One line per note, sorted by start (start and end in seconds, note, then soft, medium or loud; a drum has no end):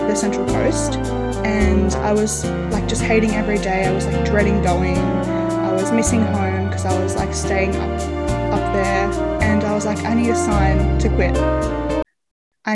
0.00 0.45 A#1 loud
0.00 0.46 A#2 soft
0.00 0.44 G3 medium
0.00 0.22 D4 medium
0.00 0.44 D4 medium
0.00 0.46 D4 medium
0.00 0.44 F4 medium
0.00 0.47 G4 medium
0.00 0.48 G4 soft
0.00 0.47 F5 medium
0.20 0.53 B3 medium
0.20 shaker medium
0.47 1.56 A1 medium
0.47 1.56 A2 medium
0.47 1.23 G3 medium
0.47 1.58 C4 medium
0.47 1.23 C4 medium
0.47 1.23 E4 medium
0.47 1.40 G4 soft
0.47 1.58 A4 medium
0.47 1.59 G5 medium
0.47 shaker medium
0.51 0.71 C4 medium
0.70 0.91 D4 medium
0.76 shaker soft
0.90 1.09 C4 medium
1.04 1.34 B3 medium
1.04 shaker medium
1.32 1.66 G3 medium
1.32 shaker medium
1.59 2.68 D2 medium
1.59 2.68 D3 medium
1.59 2.15 A#3 medium
1.59 4.90 C4 medium
1.59 2.15 C4 soft
1.59 2.15 F#4 medium
1.59 4.91 A#4 medium
1.59 2.70 F#5 medium
1.59 shaker medium
1.65 1.90 F#3 medium
1.88 2.07 C3 medium
1.88 shaker soft
2.16 shaker medium
2.43 2.95 F3 medium
2.43 2.95 A#3 medium
2.43 2.95 C4 medium
2.43 shaker medium
2.70 3.79 G1 medium
2.70 3.80 G2 medium
2.70 4.92 F5 medium
2.70 4.91 A5 medium
2.70 shaker medium
2.99 3.23 F3 medium
2.99 3.23 A#3 medium
2.99 3.23 C4 medium
2.99 shaker soft
3.28 3.64 F3 medium
3.28 3.64 A#3 medium
3.28 3.64 C4 medium
3.28 shaker medium
3.56 shaker medium
3.83 4.91 D2 medium
3.83 4.92 D3 medium
3.83 4.07 F3 medium
3.83 4.07 A#3 medium
3.83 4.07 C4 medium
3.83 4.75 A#4 soft
3.83 shaker medium
4.11 4.35 F3 medium
4.11 4.35 A#3 medium
4.11 4.36 C4 medium
4.11 shaker soft
4.15 4.65 A#3 medium
4.39 4.75 F3 medium
4.39 4.75 A#3 medium
4.39 4.75 C4 medium
4.39 shaker medium
4.67 5.27 C#4 medium
4.67 shaker medium
4.94 6.02 A#1 medium
4.94 6.03 A#2 medium
4.94 6.02 F#3 medium
4.94 6.02 G#3 medium
4.94 6.02 D4 medium
4.94 7.15 G#4 medium
4.94 11.58 D5 medium
4.94 7.15 F#5 medium
4.94 shaker medium
5.23 5.79 E4 loud
5.23 shaker soft
5.50 shaker medium
5.78 6.12 D4 medium
5.78 shaker medium
6.06 7.13 F#2 loud
6.06 7.14 A#2 soft
6.06 6.85 F#3 medium
6.06 6.85 G#3 soft
6.06 6.85 D4 medium
6.06 shaker medium
6.10 6.36 C#4 medium
6.34 shaker soft
6.89 7.41 G3 medium
6.89 7.41 D4 medium
6.89 7.41 F4 medium
6.89 shaker medium
7.17 8.25 D#2 medium
7.17 8.26 D#3 medium
7.17 11.59 G4 medium
7.17 9.38 F5 medium
7.17 shaker medium
7.44 7.68 G3 medium
7.44 7.68 D4 medium
7.44 7.68 F4 medium
7.44 shaker soft
7.49 7.99 A#3 medium
7.72 8.09 G3 medium
7.72 8.09 D4 medium
7.72 8.09 F4 medium
7.72 shaker medium
7.99 8.92 F4 medium
7.99 shaker medium
8.04 8.62 D4 medium
8.27 9.36 A#1 loud
8.27 9.37 A#2 medium
8.27 8.44 G3 soft
8.27 8.45 D4 medium
8.27 8.45 F4 medium
8.27 shaker medium
8.55 9.35 G3 medium
8.55 9.35 D4 medium
8.55 9.35 F4 medium
8.55 shaker soft
8.60 9.18 F4 loud
8.84 shaker medium
9.12 shaker medium
9.17 9.42 D#4 medium
9.39 10.48 F2 medium
9.39 10.47 F2 medium
9.39 10.14 D#3 medium
9.39 10.15 A3 medium
9.39 10.15 D4 medium
9.39 12.03 A4 medium
9.39 11.61 F5 medium
9.39 shaker medium
9.46 9.61 D4 medium
9.68 10.59 D4 medium
9.68 shaker soft
9.96 shaker medium
10.24 shaker medium
10.28 10.58 F4 medium
10.51 11.59 C2 medium
10.51 11.59 C3 medium
10.51 11.06 D#3 medium
10.51 11.07 A3 medium
10.51 11.06 D4 medium
10.51 shaker medium
10.57 10.85 D#4 medium
10.79 11.70 F4 medium
10.79 shaker soft
10.83 11.13 G3 medium
11.11 11.37 C4 medium
11.34 11.85 D4 medium
11.34 11.86 A4 medium
11.34 11.87 A4 soft
11.34 11.86 C5 medium
11.34 shaker medium
11.39 11.69 D#4 loud
11.62 12.03 A#1 medium
11.62 12.03 A#3 medium
11.62 12.03 C4 medium
11.62 12.03 D5 medium
11.62 shaker medium
11.68 11.93 D4 medium
11.89 12.03 D4 medium
11.89 12.03 A4 medium
11.89 12.03 C5 medium
11.89 shaker soft
11.94 12.03 D#4 medium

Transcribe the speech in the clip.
the Central Coast. And I was like just hating every day. I was like dreading going. I was missing home because I was like staying up up there and I was like I need a sign to quit. I